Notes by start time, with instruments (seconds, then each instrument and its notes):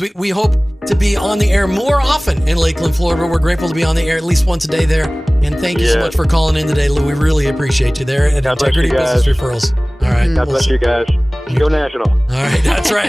0.44 tine electric piano C4 D#4 G4 A#4 D#5, kick
0.82 tine electric piano C4 D#4 G4 A#4 D#5
0.92 kick, cross-stick
1.16 tine electric piano C4 D#4 G4 A#4 F5, djembe slap, djembe tone
1.40 tine electric piano C4 D#4 G4 A#4 D#5, kick
1.54 djembe bass
1.64 tine electric piano C4 D#4 G4 A#4 D#5
1.79 cross-stick
1.89 kick, cross-stick
2.03 tine electric piano C4 D#4 G4 A#4 D#5
2.27 djembe bass
2.37 tine electric piano C4 D#4 G4 A#4 D#5, kick
2.61 djembe slap, djembe bass
2.76 tine electric piano C4 D#4 G4 A#4 D#5
2.85 kick, cross-stick
3.10 tine electric piano C4 D#4 G4 A#4 F5, djembe slap, djembe tone
3.34 tine electric piano C4 D#4 G4 A#4 D#5, kick, djembe bass
3.58 tine electric piano C4 D#4 G4 A#4 D#5
3.72 cross-stick
3.82 kick, cross-stick
3.96 tine electric piano C4 D#4 G4 A#4 D#5
4.31 tine electric piano C4 D#4 G4 A#4 D#5, kick
4.69 tine electric piano C4 D#4 G4 A#4 D#5
4.79 kick, cross-stick
5.03 tine electric piano C4 D#4 G4 A#4 F5, djembe slap, djembe tone
5.27 tine electric piano C4 D#4 G4 A#4 D#5, kick
5.42 djembe bass
5.52 tine electric piano C4 D#4 G4 A#4 D#5
5.66 cross-stick
5.76 kick, cross-stick
5.90 tine electric piano C4 D#4 G4 A#4 D#5
6.14 djembe bass
6.24 tine electric piano C4 D#4 G4 A#4 D#5, kick
6.48 djembe slap, djembe bass
6.63 tine electric piano C4 D#4 G4 A#4 D#5
6.73 kick, cross-stick
6.97 tine electric piano C4 D#4 G4 A#4 F5, djembe slap, djembe tone
7.21 tine electric piano C4 D#4 G4 A#4 D#5, kick, djembe bass
7.45 tine electric piano C4 D#4 G4 A#4 D#5
7.60 cross-stick
7.69 kick, cross-stick
7.84 tine electric piano C4 D#4 G4 A#4 D#5
8.18 tine electric piano F4 A4 D5, kick
8.56 tine electric piano F4 A4 D5
8.66 kick, cross-stick
8.90 tine electric piano F4 A4 F5, djembe slap, djembe tone
9.15 tine electric piano F4 A4 D5, kick
9.29 djembe bass
9.39 tine electric piano F4 A4 D5
9.53 cross-stick
9.63 kick, cross-stick
9.77 tine electric piano F4 A4 D5
10.02 djembe bass
10.11 tine electric piano F4 A4 D5, kick
10.36 djembe slap, djembe bass
10.50 tine electric piano F4 A4 D5
10.60 kick, cross-stick
10.84 tine electric piano F4 A4 F5, djembe slap, djembe tone
11.08 tine electric piano F4 A4 D5, kick, djembe bass
11.32 tine electric piano F4 A4 D5
11.47 cross-stick
11.57 kick, cross-stick
11.71 tine electric piano F4 A4 D5
12.05 tine electric piano F4 A4 D5, kick
12.43 tine electric piano F4 A4 D5
12.53 kick, cross-stick
12.77 tine electric piano F4 A4 F5, djembe slap, djembe tone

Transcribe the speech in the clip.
We, we hope to be on the air more often in Lakeland, Florida. We're grateful to be on the air at least once a day there. And thank you so much for calling in today, Lou. We really appreciate you there at God Integrity. Business Referrals. All right. God We'll bless see- you guys. Thank Go you. national. All right. That's right.